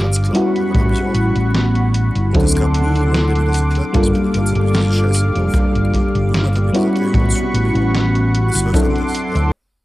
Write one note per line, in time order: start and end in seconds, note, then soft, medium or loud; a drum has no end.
0.00 0.29 G1 medium
0.00 0.26 G3 medium
0.00 2.30 G3 medium
0.00 0.26 A#3 medium
0.00 0.27 D4 medium
0.00 0.27 F4 medium
0.00 0.27 A4 medium
0.00 0.32 F5 medium
0.00 0.32 D6 medium
0.16 closed hi-hat soft
0.33 2.26 G3 medium
0.33 2.27 B3 medium
0.33 2.27 C#4 medium
0.33 2.27 E4 medium
0.33 2.28 F#4 loud
0.33 2.33 F#5 medium
0.33 2.33 B5 medium
0.33 2.33 C#6 medium
0.33 closed hi-hat medium
0.56 closed hi-hat soft
0.75 0.91 A1 medium
0.75 kick loud
0.75 closed hi-hat medium
0.96 closed hi-hat soft
1.14 1.31 A1 medium
1.14 closed hi-hat medium
1.36 2.09 A1 loud
1.36 closed hi-hat soft
1.55 snare loud
1.55 closed hi-hat medium
1.75 closed hi-hat soft
1.94 closed hi-hat medium
2.16 2.31 G1 loud
2.16 closed hi-hat soft
2.33 3.80 D2 medium
2.33 3.86 F#3 medium
2.33 3.87 C4 medium
2.33 3.87 D4 medium
2.33 3.87 E4 medium
2.33 3.93 A4 medium
2.33 3.88 A4 medium
2.33 3.93 F#5 medium
2.33 3.93 C6 medium
2.33 6.71 D6 medium
2.33 kick loud
2.33 closed hi-hat medium
2.55 closed hi-hat soft
2.74 closed hi-hat medium
2.96 closed hi-hat soft
3.14 snare loud
3.14 closed hi-hat medium
3.35 closed hi-hat soft
3.54 closed hi-hat medium
3.75 closed hi-hat soft
3.93 4.11 G1 medium
3.93 6.66 G3 medium
3.93 8.70 G3 medium
3.93 6.66 A#3 medium
3.93 6.67 D4 medium
3.93 6.67 F4 medium
3.93 6.68 A4 medium
3.93 6.72 F5 medium
3.93 kick loud
3.93 closed hi-hat medium
4.15 closed hi-hat soft
4.34 4.51 G1 medium
4.34 closed hi-hat medium
4.55 5.29 G1 loud
4.55 closed hi-hat soft
4.75 snare loud
4.75 closed hi-hat medium
4.95 closed hi-hat soft
5.14 closed hi-hat medium
5.35 5.51 F1 loud
5.35 closed hi-hat soft
5.54 muted fingered electric bass stroke soft
5.54 kick loud
5.54 closed hi-hat medium
5.75 5.91 G1 medium
5.75 closed hi-hat soft
5.94 kick medium
5.94 closed hi-hat medium
6.15 6.68 G1 medium
6.15 closed hi-hat soft
6.34 snare loud
6.34 closed hi-hat medium
6.55 closed hi-hat soft
6.73 8.66 G3 medium
6.73 8.66 B3 medium
6.73 8.67 C#4 medium
6.73 8.67 E4 medium
6.73 8.68 F#4 loud
6.73 9.52 F#5 medium
6.73 8.72 B5 medium
6.73 8.72 C#6 medium
6.73 closed hi-hat medium
6.95 closed hi-hat soft
7.14 7.31 A1 medium
7.14 kick loud
7.14 closed hi-hat medium
7.35 closed hi-hat soft
7.54 7.71 A1 medium
7.54 closed hi-hat medium
7.75 8.48 A1 loud
7.75 closed hi-hat soft
7.95 snare loud
7.95 closed hi-hat medium
8.15 closed hi-hat soft
8.35 closed hi-hat medium
8.55 8.70 G1 loud
8.55 closed hi-hat soft
8.73 9.52 F#3 medium
8.73 9.52 C4 medium
8.73 9.52 D4 medium
8.73 9.52 E4 medium
8.73 9.52 A4 medium
8.73 9.52 C6 medium
8.73 9.52 D6 medium
8.73 kick loud
8.73 closed hi-hat medium
8.95 closed hi-hat soft
9.15 closed hi-hat medium
9.35 9.52 D2 medium
9.35 closed hi-hat soft